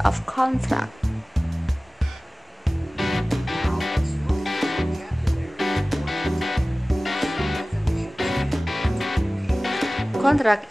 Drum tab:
CC |------------x---|----------------|----------------|----------------|
HH |x-x-x-x-xxx-----|x-oxx-oxx-o-x-x-|x-oxx-oxx-o-x-x-|x-oxx-oxx-o-x-x-|
CP |----------------|----x-------x---|----x-------x---|----x-------x---|
SD |----o-----------|----o-------o---|----o-------o---|----o-------o---|
BD |o-----o-o-o-o---|o-----o-o-o-----|o-------o-o-----|o-----o-o-o-----|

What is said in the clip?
of contract. Now let's look at the vocabulary in more detail with some definitions and between people. Contract